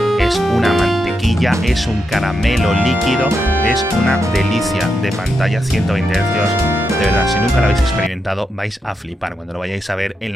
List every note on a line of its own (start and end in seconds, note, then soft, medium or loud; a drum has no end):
0.00 0.18 A#2 medium
0.00 0.21 A#2 soft
0.00 0.22 G#3 soft
0.00 0.22 C4 medium
0.00 0.22 D4 medium
0.00 0.19 G#4 loud
0.19 0.36 F4 loud
0.19 muted upright bass stroke soft
0.19 kick medium
0.33 0.77 F2 loud
0.33 0.66 A#2 medium
0.33 0.66 G#3 medium
0.33 0.66 C4 medium
0.33 0.67 D4 medium
0.33 0.63 G4 loud
0.33 hi-hat pedal medium
0.33 ride medium
0.63 0.77 F3 medium
0.63 0.77 A#3 medium
0.63 0.77 C4 medium
0.63 0.77 D4 medium
0.63 1.19 F4 loud
0.63 0.77 G#4 medium
0.63 ride medium
0.78 1.23 G2 medium
0.78 1.10 A#2 soft
0.78 1.11 G#3 medium
0.78 1.12 C4 medium
0.78 1.12 D4 medium
0.78 ride medium
1.07 1.18 G#3 medium
1.07 1.18 C4 medium
1.07 1.18 D4 medium
1.07 1.18 A#4 loud
1.22 1.67 F2 loud
1.22 1.55 A#2 medium
1.22 1.55 G#3 medium
1.22 1.55 C4 medium
1.22 1.56 D4 medium
1.22 hi-hat pedal medium
1.37 mid tom medium
1.52 snare loud
1.67 2.11 D#2 medium
1.67 1.99 D#3 medium
1.67 2.00 G3 medium
1.67 2.01 D4 medium
1.67 2.01 F4 medium
1.67 kick medium
1.67 crash medium
2.11 2.56 D2 medium
2.11 2.44 D#3 medium
2.11 2.44 G3 medium
2.11 2.44 D4 medium
2.11 2.45 F4 medium
2.11 hi-hat pedal medium
2.11 ride medium
2.43 2.56 G3 medium
2.43 2.56 A#3 medium
2.43 2.57 A#3 medium
2.43 2.56 D4 medium
2.43 2.58 F4 medium
2.43 2.57 G4 medium
2.43 2.58 D5 medium
2.43 kick medium
2.43 ride medium
2.56 3.00 F2 loud
2.56 2.89 D#3 soft
2.56 2.90 G3 medium
2.56 3.29 A#3 medium
2.56 3.29 D4 medium
2.56 2.90 D4 medium
2.56 3.29 D4 medium
2.56 3.29 F4 medium
2.56 2.90 F4 medium
2.56 3.30 G4 loud
2.56 3.30 A#4 loud
2.56 3.30 F5 loud
2.56 ride medium
3.01 3.45 D#2 medium
3.01 3.34 D#3 medium
3.01 3.34 G3 medium
3.01 3.35 D4 medium
3.01 3.35 F4 medium
3.01 snare soft
3.01 hi-hat pedal medium
3.01 ride medium
3.31 3.90 G#3 loud
3.31 3.90 C4 loud
3.31 3.91 G4 loud
3.31 snare loud
3.31 ride medium
3.35 3.93 F4 loud
3.35 3.91 C5 loud
3.35 3.93 D5 loud
3.35 3.92 G5 loud
3.45 3.89 D2 medium
3.45 3.78 D3 soft
3.45 3.78 G#3 medium
3.45 3.79 C4 soft
3.45 3.79 F4 medium
3.90 4.34 F2 loud
3.90 4.23 D3 medium
3.90 4.23 G#3 medium
3.90 4.22 G#3 medium
3.90 4.22 C4 medium
3.90 4.23 C4 medium
3.90 4.22 D4 medium
3.90 4.22 F4 medium
3.90 4.24 F4 medium
3.90 4.22 G#4 medium
3.90 4.22 C5 medium
3.90 4.22 F5 loud
3.90 hi-hat pedal medium
3.90 ride medium
4.05 snare soft
4.21 5.11 F3 medium
4.21 5.11 B3 medium
4.21 5.11 D#4 medium
4.21 5.11 F4 medium
4.21 5.11 A#4 medium
4.21 5.11 D#5 loud
4.21 snare medium
4.35 4.79 G2 loud
4.35 4.68 G2 medium
4.35 4.68 F3 medium
4.35 4.69 B3 medium
4.35 4.69 D#4 medium
4.35 ride medium
4.80 5.13 G2 medium
4.80 5.24 A#2 loud
4.80 5.13 F3 medium
4.80 5.13 B3 medium
4.80 5.14 D#4 medium
4.80 hi-hat pedal medium
4.80 ride medium
5.11 snare medium
5.11 ride medium
5.25 5.68 C3 loud
5.25 5.58 C3 medium
5.25 5.59 D#3 medium
5.25 5.59 A#3 medium
5.25 ride medium
5.30 5.59 D4 medium
5.70 6.13 F2 loud
5.70 6.02 C3 medium
5.70 6.03 D#3 medium
5.70 6.03 A#3 medium
5.70 6.03 D4 medium
5.70 hi-hat pedal medium
5.70 ride medium
6.01 6.14 G3 medium
6.01 6.14 A#3 medium
6.01 6.14 D4 medium
6.01 6.14 D#4 medium
6.01 6.14 G4 medium
6.01 6.14 D5 medium
6.14 6.58 G2 loud
6.14 6.47 C3 medium
6.14 6.47 D#3 medium
6.14 6.86 G3 medium
6.14 6.86 A#3 medium
6.14 6.48 A#3 medium
6.14 6.86 D#4 loud
6.14 6.86 F4 loud
6.14 6.86 A#4 medium
6.14 6.86 D5 loud
6.14 6.86 F5 loud
6.14 ride medium
6.18 6.48 D4 medium
6.30 snare soft
6.44 snare medium
6.59 7.02 D#2 medium
6.59 6.91 C3 medium
6.59 6.91 D#3 medium
6.59 6.92 A#3 medium
6.59 6.92 D4 medium
6.59 hi-hat pedal medium
6.59 ride medium
6.88 7.47 G#3 medium
6.88 7.46 C#4 loud
6.88 7.48 F4 loud
6.88 7.47 G4 loud
6.88 7.47 C5 loud
6.88 7.48 C#5 loud
6.88 7.48 G5 loud
6.88 snare medium
6.88 ride medium
7.03 7.47 A#1 loud
7.03 7.35 A#3 soft
7.03 7.36 C#4 medium
7.03 7.36 G#4 medium
7.03 7.37 C5 medium
7.03 ride medium
7.47 7.77 C2 loud
7.47 7.78 G#3 medium
7.47 7.80 A#3 medium
7.47 7.75 C#4 medium
7.47 7.78 C#4 medium
7.47 7.80 C#4 medium
7.47 7.78 F4 medium
7.47 7.79 G#4 medium
7.47 7.81 G#4 medium
7.47 7.78 C5 loud
7.47 7.81 C5 medium
7.47 7.78 F5 loud
7.47 hi-hat pedal medium
7.47 ride medium
7.76 8.06 A#3 medium
7.76 8.06 C#4 medium
7.76 8.06 E4 medium
7.76 8.06 G4 medium
7.76 8.06 A#4 medium
7.76 8.06 E5 loud
7.76 kick loud
7.76 crash loud
7.81 8.06 C#4 medium
7.92 8.06 A#1 medium
7.92 8.06 D#3 soft
7.92 8.06 G3 medium
7.92 8.06 C#4 medium
7.92 8.06 E4 medium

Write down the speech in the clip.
es una mantequilla, es un caramelo líquido, es una delicia de pantalla 120 Hz de verdad, si nunca lo habéis experimentado, vais a flipar cuando lo vayáis a ver en